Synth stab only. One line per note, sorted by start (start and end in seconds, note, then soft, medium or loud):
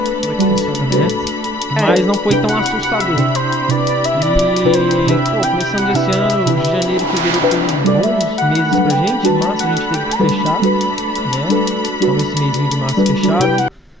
0.00 0.38 G3 medium
0.00 0.39 D4 medium
0.00 0.40 F#4 medium
0.00 0.41 A4 medium
0.00 0.42 B4 loud
0.38 0.89 G3 medium
0.38 0.90 D4 medium
0.38 0.90 F#4 medium
0.38 0.91 A4 medium
0.38 0.91 B4 medium
0.90 1.85 G3 medium
0.90 1.85 D4 medium
0.90 1.86 F#4 medium
0.90 1.86 A4 medium
0.90 1.86 B4 medium
1.87 1.93 G3 medium
1.87 1.93 D4 medium
1.87 1.94 F#4 medium
1.87 1.94 A4 medium
1.87 1.94 B4 loud
2.29 3.15 C3 medium
2.29 3.15 D4 medium
2.29 3.16 E4 medium
2.29 3.16 G4 medium
2.29 3.17 B4 loud
3.16 3.67 C3 medium
3.16 3.67 D4 medium
3.16 3.68 E4 medium
3.16 3.68 G4 medium
3.16 3.69 C5 medium
3.68 4.62 C3 medium
3.68 4.63 D4 medium
3.68 4.63 E4 medium
3.68 4.63 G4 medium
3.68 4.64 B4 medium
4.64 4.70 C3 loud
4.64 4.71 D4 medium
4.64 4.71 E4 medium
4.64 4.71 G4 medium
4.64 4.71 B4 loud
5.06 5.92 C3 medium
5.06 5.93 D4 medium
5.06 5.93 E4 medium
5.06 5.93 G4 medium
5.06 5.94 B4 loud
5.93 6.44 C3 medium
5.93 6.45 D4 medium
5.93 6.45 E4 medium
5.93 6.46 G4 medium
5.93 6.46 B4 medium
6.45 7.40 C3 medium
6.45 7.40 D4 medium
6.45 7.40 E4 medium
6.45 7.41 G4 medium
6.45 7.41 B4 medium
7.42 7.48 C3 loud
7.42 7.48 D4 medium
7.42 7.48 E4 medium
7.42 7.49 G4 medium
7.42 7.49 B4 loud
7.84 8.70 G3 medium
7.84 8.70 D4 medium
7.84 8.71 F#4 medium
7.84 8.71 A4 medium
7.84 8.72 B4 loud
8.71 9.23 F#3 medium
8.71 9.21 G3 medium
8.71 9.22 D4 medium
8.71 9.23 A4 medium
8.71 9.24 B4 medium
9.23 10.17 G3 medium
9.23 10.17 D4 medium
9.23 10.18 F#4 medium
9.23 10.18 A4 medium
9.23 10.19 B4 medium
10.19 10.25 G3 medium
10.19 10.26 D4 medium
10.19 10.26 F#4 medium
10.19 10.26 A4 medium
10.19 10.26 B4 loud
10.61 11.47 G3 medium
10.61 11.48 D4 medium
10.61 11.48 F#4 medium
10.61 11.48 A4 medium
10.61 11.49 B4 loud
11.48 11.99 G3 medium
11.48 12.00 D4 medium
11.48 12.00 F#4 medium
11.48 12.01 A4 medium
11.48 12.01 B4 medium
12.00 12.94 G3 medium
12.00 12.95 D4 medium
12.00 12.95 F#4 medium
12.00 12.96 A4 medium
12.00 12.96 B4 medium
12.97 13.21 G3 loud
12.97 13.21 D4 medium
12.97 13.21 F#4 medium
12.97 13.22 A4 medium
12.97 13.22 B4 loud
13.23 13.38 G3 medium
13.23 13.39 D4 medium
13.23 13.39 F#4 medium
13.23 13.39 A4 medium
13.23 13.39 D5 medium
13.39 13.68 C3 medium
13.39 13.68 D4 medium
13.39 13.68 E4 medium
13.39 13.68 G4 medium
13.39 13.68 B4 loud